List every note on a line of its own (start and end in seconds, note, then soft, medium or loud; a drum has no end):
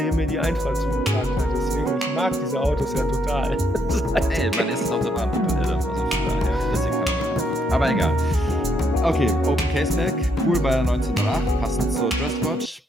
0.00 0.17 D#4 medium
0.10 0.25 G#1 medium
0.10 2.61 G#3 medium
0.10 2.61 B3 medium
0.10 2.61 F#4 medium
0.10 kick loud
0.10 cabasa soft
0.28 low conga medium
0.28 cabasa soft
0.37 0.51 B3 medium
0.37 0.46 C#5 medium
0.41 1.01 G#1 medium
0.41 0.52 C#4 medium
0.41 0.52 F#4 medium
0.41 0.53 A#4 medium
0.41 1.08 B4 loud
0.41 kick medium
0.41 high conga medium
0.41 cabasa medium
0.60 cabasa soft
0.75 cabasa soft
0.89 1.33 B3 medium
0.89 1.34 C#4 medium
0.89 1.34 F#4 medium
0.89 1.35 A#4 medium
0.89 high conga medium
0.89 cabasa soft
1.06 1.19 G#2 loud
1.06 1.25 G#4 medium
1.06 finger snap medium
1.06 cabasa medium
1.23 1.71 F#1 loud
1.23 1.41 B4 medium
1.23 cabasa soft
1.36 1.81 B3 medium
1.36 1.82 C#4 medium
1.36 1.82 F#4 medium
1.36 1.83 G#4 loud
1.36 1.88 A#4 loud
1.36 kick loud
1.36 high conga medium
1.36 cabasa soft
1.55 cabasa soft
1.69 1.82 G#1 medium
1.69 cabasa medium
1.85 1.94 B3 medium
1.85 1.95 C#4 medium
1.85 1.95 F#4 medium
1.85 1.95 A#4 loud
1.85 2.50 C#5 medium
1.85 high conga medium
1.85 cabasa soft
2.01 finger snap medium
2.01 cabasa soft
2.17 2.62 B3 medium
2.17 2.63 C#4 medium
2.17 2.63 F#4 medium
2.17 2.64 A#4 medium
2.17 cabasa soft
2.31 high conga medium
2.31 cabasa medium
2.50 2.67 B4 medium
2.50 cabasa soft
2.64 2.77 F#1 medium
2.64 5.15 F#3 medium
2.64 5.15 E4 medium
2.64 5.15 A#4 medium
2.64 4.54 A#4 medium
2.64 kick loud
2.64 cabasa soft
2.80 low conga medium
2.80 cabasa soft
2.95 3.54 F#1 medium
2.95 3.05 C#4 medium
2.95 3.05 E4 medium
2.95 3.06 G#4 medium
2.95 3.07 A#4 medium
2.95 high conga medium
2.95 cabasa medium
3.13 cabasa soft
3.28 cabasa soft
3.43 3.87 C#4 medium
3.43 3.87 E4 medium
3.43 3.88 G#4 medium
3.43 3.88 A#4 medium
3.43 high conga medium
3.43 cabasa soft
3.59 3.72 F#2 loud
3.59 kick medium
3.59 cabasa medium
3.76 3.88 E1 medium
3.76 cabasa soft
3.89 4.18 C#4 medium
3.89 4.19 E4 medium
3.89 4.19 G#4 medium
3.89 4.20 A#4 medium
3.89 kick loud
3.89 high conga medium
3.89 cabasa soft
4.05 4.40 F#1 medium
4.05 low conga medium
4.05 cabasa soft
4.20 4.65 C#4 medium
4.20 4.66 E4 medium
4.20 4.66 G#4 medium
4.20 4.67 C#5 loud
4.20 kick loud
4.20 cabasa medium
4.37 4.51 F#2 medium
4.37 high conga medium
4.37 cabasa soft
4.53 finger snap medium
4.53 cabasa soft
4.68 5.14 C#4 medium
4.68 5.15 E4 medium
4.68 5.15 G#4 medium
4.68 5.16 A#4 loud
4.68 cabasa soft
4.85 5.21 G#4 medium
4.85 high conga medium
4.85 cabasa medium
5.01 low conga medium
5.01 cabasa soft
5.16 5.30 B1 loud
5.16 7.35 A#2 medium
5.16 7.36 D#4 medium
5.16 5.81 F#4 loud
5.16 kick medium
5.16 muted conga medium
5.16 cabasa soft
5.33 mid tom medium
5.33 high conga medium
5.33 cabasa soft
5.47 6.07 B1 medium
5.47 5.57 A#3 medium
5.47 5.58 C#4 medium
5.47 5.58 D#4 medium
5.47 5.59 F#4 medium
5.47 cabasa medium
5.64 muted conga medium
5.64 cabasa soft
5.79 kick loud
5.79 high conga medium
5.79 cabasa soft
5.83 6.47 A#4 loud
5.95 6.39 A#3 medium
5.95 6.39 C#4 medium
5.95 6.40 D#4 medium
5.95 6.40 F#4 medium
5.95 muted conga medium
5.95 cabasa soft
6.11 6.25 F#1 medium
6.11 finger snap medium
6.11 cabasa medium
6.27 6.76 F#1 loud
6.27 high conga medium
6.27 cabasa soft
6.41 6.87 A#2 medium
6.41 6.87 C#4 medium
6.41 6.88 D#4 medium
6.41 kick loud
6.41 muted conga medium
6.41 cabasa soft
6.45 6.88 F#4 loud
6.45 6.78 B4 loud
6.60 cabasa soft
6.74 6.88 B1 medium
6.74 7.41 C#5 loud
6.74 muted conga medium
6.74 high conga medium
6.74 low conga medium
6.74 cabasa medium
6.90 6.99 A#3 medium
6.90 7.00 C#4 medium
6.90 7.00 D#4 medium
6.90 7.01 F#4 medium
6.90 cabasa soft
7.06 finger snap medium
7.06 kick loud
7.06 cabasa soft
7.20 7.96 A#3 medium
7.20 7.97 C#4 medium
7.20 7.98 D#4 medium
7.20 muted conga medium
7.20 cabasa soft
7.26 7.99 F#4 medium
7.36 10.19 D#3 medium
7.36 10.19 C#4 medium
7.36 12.66 F#4 medium
7.36 8.35 A#4 loud
7.36 high conga medium
7.36 low conga medium
7.36 cabasa medium
7.53 muted conga medium
7.53 cabasa soft
7.69 7.82 D#2 medium
7.69 kick loud
7.69 cabasa soft
7.85 mid tom medium
7.85 high conga medium
7.85 cabasa soft
8.00 8.59 D#2 medium
8.00 8.10 A#3 medium
8.00 8.11 C#4 medium
8.00 8.11 D#4 medium
8.00 8.12 F#4 medium
8.00 muted conga medium
8.00 cabasa medium
8.18 cabasa soft
8.31 8.95 G#4 medium
8.31 kick loud
8.31 muted conga medium
8.31 high conga medium
8.31 cabasa soft
8.48 8.92 A#3 medium
8.48 8.92 C#4 medium
8.48 8.93 D#4 medium
8.48 8.93 F#4 medium
8.48 low conga medium
8.48 cabasa soft
8.63 8.77 D#1 medium
8.63 cabasa medium
8.79 8.93 C#2 loud
8.79 muted conga medium
8.79 high conga loud
8.79 cabasa soft
8.93 9.38 A#3 medium
8.93 9.39 C#4 medium
8.93 9.40 D#4 medium
8.93 9.40 F#4 loud
8.93 9.87 F#4 medium
8.93 kick loud
8.93 cabasa soft
9.12 9.85 D#2 medium
9.12 muted conga soft
9.12 cabasa soft
9.27 high conga medium
9.27 cabasa medium
9.42 9.52 A#3 medium
9.42 9.52 C#4 medium
9.42 9.53 D#4 medium
9.42 9.53 F#4 medium
9.42 cabasa soft
9.58 finger snap medium
9.58 kick loud
9.58 muted conga medium
9.58 cabasa soft
9.73 10.19 A#3 medium
9.73 10.20 C#4 medium
9.73 10.20 D#4 medium
9.73 10.21 F#4 medium
9.73 cabasa soft
9.90 10.03 A#1 medium
9.90 muted conga soft
9.90 high conga medium
9.90 cabasa medium
10.06 low conga medium
10.06 cabasa soft
10.21 10.35 G#1 loud
10.21 12.66 G#3 medium
10.21 12.66 B3 medium
10.21 kick loud
10.21 cabasa soft
10.37 mid tom medium
10.37 muted conga medium
10.37 high conga medium
10.37 cabasa soft
10.51 11.12 G#1 medium
10.51 10.62 B3 medium
10.51 10.63 C#4 medium
10.51 10.63 F#4 medium
10.51 10.64 A#4 medium
10.51 cabasa medium
10.70 muted conga soft
10.70 cabasa soft
10.84 kick loud
10.84 high conga medium
10.84 cabasa soft
11.00 11.44 B3 medium
11.00 11.44 C#4 medium
11.00 11.45 F#4 medium
11.00 11.45 A#4 medium
11.00 cabasa soft
11.16 11.30 G#2 medium
11.16 finger snap medium
11.16 muted conga medium
11.16 cabasa medium
11.32 11.82 F#1 medium
11.32 high conga medium
11.32 cabasa soft
11.47 11.92 B3 medium
11.47 11.92 C#4 medium
11.47 11.93 F#4 medium
11.47 11.93 G#4 loud
11.47 kick loud
11.47 muted conga medium
11.47 cabasa soft
11.65 cabasa soft
11.79 11.93 G#1 medium
11.79 high conga medium
11.79 low conga loud
11.79 cabasa medium
11.94 12.04 B3 medium
11.94 12.05 C#4 medium
11.94 12.05 F#4 medium
11.94 12.06 A#4 loud
11.94 muted conga medium
11.94 cabasa soft
12.11 finger snap medium
12.11 kick loud
12.11 cabasa soft
12.26 12.66 B3 medium
12.26 12.66 C#4 medium
12.26 12.66 F#4 medium
12.26 12.66 A#4 medium
12.26 muted conga soft
12.26 cabasa soft
12.42 high conga medium
12.42 low conga medium
12.42 cabasa medium
12.60 cabasa soft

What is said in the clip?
hier mir die Einfahrt zugeparkt hat. Deswegen, ich mag diese Autos ja total. Ey, mein erstes Auto war ein Opel Adam. Also von daher, deswegen kam er mir auch in den Kopf. Aber egal. Okay, Open Caseback, cool bei der 1908, passend zur Dresswatch.